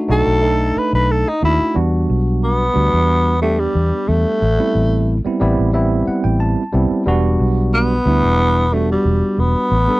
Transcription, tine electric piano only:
0.08 0.39 A3 medium
0.08 0.39 D4 medium
0.08 0.39 D#4 medium
0.08 0.40 F#4 medium
0.41 1.30 A3 medium
0.41 1.31 D4 medium
0.41 1.31 D#4 medium
0.41 1.31 A4 medium
1.42 1.72 A3 medium
1.42 1.72 D4 medium
1.42 1.72 D#4 medium
1.42 1.73 F#4 medium
1.74 2.63 G3 medium
1.74 2.63 B3 medium
1.74 2.64 D4 medium
1.74 2.64 F#4 medium
2.74 3.33 G3 medium
2.74 3.34 B3 medium
2.74 3.34 D4 medium
2.74 3.34 F#4 medium
3.42 4.41 G3 medium
3.42 4.42 B3 medium
3.42 4.42 D4 medium
3.42 4.42 G4 medium
4.58 5.16 G3 medium
4.58 5.17 B3 medium
4.58 5.17 C4 medium
4.58 5.17 E4 medium
5.25 5.39 G3 medium
5.25 5.39 B3 medium
5.25 5.39 C4 medium
5.25 5.40 E4 medium
5.40 5.70 G3 medium
5.40 5.70 B3 medium
5.40 5.70 C4 medium
5.40 5.71 E4 loud
5.40 5.72 D5 medium
5.73 6.61 G3 medium
5.73 6.62 B3 medium
5.73 6.62 C4 medium
5.73 6.62 E4 medium
5.73 6.05 E5 medium
6.07 6.24 F#5 medium
6.24 6.39 G5 medium
6.40 7.03 A5 medium
6.73 7.02 G3 loud
6.73 7.03 B3 medium
6.73 7.03 C4 medium
6.73 7.03 E4 medium
7.06 7.94 G3 medium
7.06 7.94 B3 medium
7.06 7.95 D4 medium
7.06 7.95 F#4 loud
8.05 8.64 G3 medium
8.05 8.65 B3 medium
8.05 8.65 D4 medium
8.05 8.65 E4 medium
8.72 9.74 G3 medium
8.72 9.74 B3 medium
8.72 9.75 D4 medium
8.72 9.75 F#4 medium
9.88 10.00 G3 medium
9.88 10.00 B3 medium
9.88 10.00 D4 medium
9.88 10.00 A4 medium

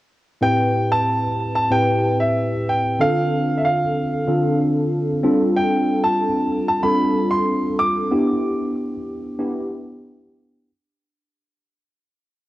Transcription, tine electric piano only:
0.41 1.25 A2 medium
0.41 1.25 C4 medium
0.41 1.25 E4 medium
0.41 1.25 G4 medium
0.41 1.25 B4 medium
1.70 2.53 A2 medium
1.70 2.53 C4 medium
1.70 2.54 E4 medium
1.70 2.54 G4 medium
1.70 2.54 B4 medium
2.99 3.82 D3 medium
2.99 3.82 C4 medium
2.99 3.83 D4 medium
2.99 3.83 F4 medium
2.99 3.83 A4 medium
4.27 5.10 D3 medium
4.27 5.11 C4 medium
4.27 5.11 D4 medium
4.27 5.11 F4 medium
4.27 5.11 A4 medium
5.23 6.26 G3 medium
5.23 6.26 C4 medium
5.23 6.27 D4 medium
5.23 6.27 F4 medium
5.23 6.27 A4 medium
6.83 7.66 G3 medium
6.83 7.66 C4 medium
6.83 7.67 D4 medium
6.83 7.67 F4 medium
6.83 7.67 A4 medium
8.11 8.94 B3 medium
8.11 8.95 D4 medium
8.11 8.95 E4 medium
8.11 8.95 G4 medium
9.39 10.22 B3 medium
9.39 10.22 D4 medium
9.39 10.23 E4 medium
9.39 10.23 G4 medium

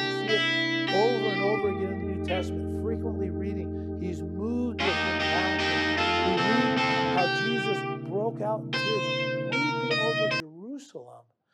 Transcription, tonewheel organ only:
0.00 1.59 C3 medium
0.00 1.59 A#3 medium
0.00 1.59 D4 medium
0.00 1.59 E4 medium
1.63 2.03 F#2 medium
1.63 2.03 G#3 medium
1.63 2.03 A#3 medium
1.63 2.02 E4 medium
2.03 6.31 F2 medium
2.03 6.31 A3 medium
2.03 6.31 D#4 medium
2.03 6.31 G4 medium
6.36 10.40 C3 medium
6.36 10.40 D3 medium
6.36 10.40 A#3 medium
6.36 10.40 E4 medium

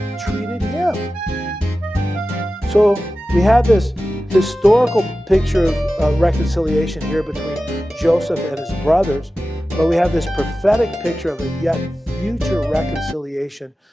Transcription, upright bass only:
0.00 0.21 G#2 medium
0.27 0.55 G2 medium
0.60 1.14 F2 medium
1.26 1.56 D#2 medium
1.61 1.90 F2 medium
1.95 2.49 G2 medium
2.62 3.16 D2 medium
3.29 3.83 C2 medium
3.96 4.51 G1 medium
4.64 5.18 A#1 medium
5.31 5.86 F1 medium
5.99 6.53 C2 medium
6.66 7.20 G1 medium
7.33 7.87 D2 medium
8.01 8.55 G#1 medium
8.69 9.23 G1 medium
9.36 9.91 D2 medium
10.04 10.58 G1 medium
10.71 11.25 D2 medium
11.39 11.93 F1 medium
12.06 12.35 A#1 medium
12.40 12.69 G#1 medium
12.74 13.15 G1 medium

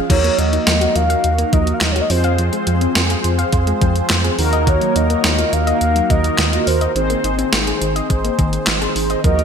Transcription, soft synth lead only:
0.10 0.40 C#5 loud
0.38 0.97 D#5 loud
0.96 1.54 F5 loud
1.53 1.75 D#5 loud
1.74 1.84 F5 medium
1.83 1.93 D#5 medium
1.92 2.03 C#5 medium
2.01 2.12 D#5 medium
2.10 2.67 C5 medium
4.68 4.97 C#5 loud
4.96 5.54 D#5 loud
5.53 6.12 F5 loud
6.10 6.69 D#5 loud
6.67 7.24 C5 medium
9.24 9.45 D#5 medium

